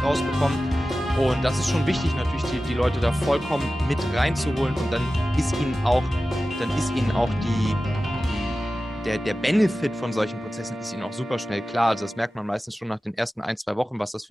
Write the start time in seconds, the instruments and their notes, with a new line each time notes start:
Already playing: fingered electric bass F1, clean electric guitar F2 D#3 G#3 C4 F4, trumpet C5
0.04 steel-string acoustic guitar F2 C3 D#3 G#3 C4 G#4
0.13 transistor combo organ C4 D#4 F4 G#4, clean electric guitar F4, snare, hi-hat pedal, open hi-hat, tambourine
0.22 steel-string acoustic guitar D#3 G#3 C4 G#4
0.32 fingered electric bass G1, clean electric guitar G#3, transistor combo organ C4 D#4 F4 G#4, trumpet G4, hi-hat pedal, open hi-hat, tambourine
0.51 fingered electric bass F1, clean electric guitar F2, steel-string acoustic guitar D#3 G#3 C4 G#4, transistor combo organ C4 D#4 F4 G#4, trumpet G#4, hi-hat pedal, open hi-hat, tambourine
0.70 fingered electric bass F1, transistor combo organ C4 D#4 F4 A#4, clean electric guitar C4, kick, hi-hat pedal, open hi-hat, tambourine
0.80 steel-string acoustic guitar D#3 G#3 C4 G#4
0.89 clean electric guitar G#3, transistor combo organ C4 D#4 F4 G#4, snare, hi-hat pedal, open hi-hat, tambourine
0.99 steel-string acoustic guitar D#3 G#3 C4 G#4
1.08 fingered electric bass G#1, transistor combo organ C4 D#4 F4 G#4, clean electric guitar F4, kick, hi-hat pedal, open hi-hat, tambourine
1.27 fingered electric bass C2, steel-string acoustic guitar D#3 G#3 C4 G#4, clean electric guitar D#3, transistor combo organ C4 D#4 F4 A#4, hi-hat pedal, open hi-hat, tambourine
1.48 fingered electric bass G1, transistor combo organ C4 D#4 F4 G#4, clean electric guitar C4, hi-hat pedal, open hi-hat, tambourine
1.57 steel-string acoustic guitar F2 C3 D#3 G#3 C4 G#4
1.66 fingered electric bass G#1, transistor combo organ C4 D#4 F4 G#4, clean electric guitar F4, snare, tambourine
1.75 steel-string acoustic guitar D#3 G#3 C4 G#4
1.86 fingered electric bass F1, clean electric guitar G#3, transistor combo organ C4 D#4 F4 G#4, mid tom, tambourine
1.97 floor tom
2.05 fingered electric bass D#2, steel-string acoustic guitar D#3 F3 A#3 D#4 G4, transistor combo organ D#4 F4 G4, clean electric guitar F4, kick, closed hi-hat, tambourine
2.24 transistor combo organ D#4 F4 A#4, clean electric guitar D#4, kick, closed hi-hat
2.34 fingered electric bass D#2, steel-string acoustic guitar A#3 D#4 G4
2.43 fingered electric bass A#1, clean electric guitar A#3, transistor combo organ D#4 F4 G4, snare, closed hi-hat, tambourine
2.63 fingered electric bass D#2, transistor combo organ D#4 F4 G4, clean electric guitar D#4, closed hi-hat, tambourine
2.81 fingered electric bass G2, clean electric guitar G3, transistor combo organ D#4 F4 A#4, kick, closed hi-hat, tambourine
3.02 fingered electric bass D2, steel-string acoustic guitar F3 A#3 D#4 G4, transistor combo organ D#4 F4 G4, clean electric guitar F4, kick, closed hi-hat, tambourine
3.21 steel-string acoustic guitar F3 A#3 D#4, transistor combo organ D#4 F4 G4, clean electric guitar D#4, snare, closed hi-hat, tambourine
3.25 steel-string acoustic guitar G4
3.40 steel-string acoustic guitar F3 A#3 D#4 G4, transistor combo organ D#4 F4 A#4, clean electric guitar F4, open hi-hat, tambourine
3.60 fingered electric bass D#2, steel-string acoustic guitar D#3 F3 A#3 D#4 G4, clean electric guitar D#3 F4, transistor combo organ D#4 F4 A#4, closed hi-hat, tambourine
3.79 transistor combo organ D#4 F4 G4, clean electric guitar D#4, kick, closed hi-hat, tambourine
3.88 fingered electric bass D#2, steel-string acoustic guitar A#3 D#4 G4
3.98 fingered electric bass G2, clean electric guitar A#3, transistor combo organ D#4 F4 G4, snare, closed hi-hat, tambourine
4.18 fingered electric bass D2, transistor combo organ D#4 F4 G4, clean electric guitar D#4, kick, closed hi-hat, tambourine
4.36 fingered electric bass D#2, clean electric guitar G3, transistor combo organ D#4 F4 G4, closed hi-hat, tambourine
4.56 fingered electric bass D2, steel-string acoustic guitar F3 A#3 D#4 G4, transistor combo organ D#4 F4 A#4, clean electric guitar F4, closed hi-hat, tambourine
4.75 fingered electric bass D#2, steel-string acoustic guitar F3 A#3 D#4 G4, clean electric guitar D#4, transistor combo organ D#4 F4 A#4, snare, closed hi-hat, tambourine
4.95 fingered electric bass C2, steel-string acoustic guitar F3 A#3 D#4 G4, transistor combo organ D#4 F4 G4, clean electric guitar F4, open hi-hat, tambourine
5.14 fingered electric bass G#1, steel-string acoustic guitar G#3 C4 F4 C5 D#5, transistor combo organ C4 F4 G#4, clean electric guitar F4, kick, closed hi-hat
5.34 transistor combo organ C4 F4 G#4, clean electric guitar C4, kick, closed hi-hat
5.44 fingered electric bass G#1, steel-string acoustic guitar F4 C5 D#5
5.53 fingered electric bass F1, clean electric guitar G#3, transistor combo organ C4 F4 G#4, snare, closed hi-hat
5.72 fingered electric bass G#1, transistor combo organ C4 F4 G#4, clean electric guitar C4, closed hi-hat
5.92 fingered electric bass C2, clean electric guitar F3, transistor combo organ C4 F4 G4, kick, closed hi-hat
6.11 fingered electric bass G1, transistor combo organ C4 F4 A#4, steel-string acoustic guitar C4 F4 C5 D#5, clean electric guitar F4, kick, closed hi-hat
6.30 steel-string acoustic guitar C4 F4 C5 D#5, transistor combo organ C4 F4 A#4, clean electric guitar C4, snare, closed hi-hat
6.49 steel-string acoustic guitar C4 F4 C5 D#5, transistor combo organ C4 F4 G#4, clean electric guitar F4, open hi-hat
6.68 fingered electric bass G#1, clean electric guitar G#2 F4, steel-string acoustic guitar G#3 C4 F4 C5 D#5, transistor combo organ C4 F4 G#4, snare
6.79 snare
6.89 transistor combo organ C4 F4 G#4, clean electric guitar C4
6.97 fingered electric bass G#1, steel-string acoustic guitar F4 C5 D#5, snare
7.07 fingered electric bass C2, clean electric guitar G#3, transistor combo organ C4 F4 A#4, high tom
7.27 fingered electric bass G1, clean electric guitar C4, transistor combo organ C4 F4 G#4, high tom
7.36 mid tom
7.46 fingered electric bass G#1, clean electric guitar F3, transistor combo organ C4 F4 A#4
7.55 mid tom
7.65 fingered electric bass G1, transistor combo organ C4 F4 A#4, steel-string acoustic guitar C4 F4 C5 D#5, clean electric guitar F4, mid tom
7.84 fingered electric bass G#1, steel-string acoustic guitar C4 F4 C5 D#5, transistor combo organ C4 F4 G4, clean electric guitar C4, mid tom
7.95 floor tom
8.03 fingered electric bass F1, transistor combo organ C4 F4 G4, steel-string acoustic guitar C4 F4 C5, clean electric guitar F4, floor tom
8.07 steel-string acoustic guitar D#5
8.14 floor tom
8.18 clean electric guitar A#2, steel-string acoustic guitar A#3
8.23 fingered electric bass A#1, clean electric guitar F3, transistor combo organ D4 F4 A#4, steel-string acoustic guitar D4, kick, crash
8.28 clean electric guitar A#3, steel-string acoustic guitar F4
8.33 clean electric guitar D4, steel-string acoustic guitar A#4 D5
8.37 clean electric guitar F4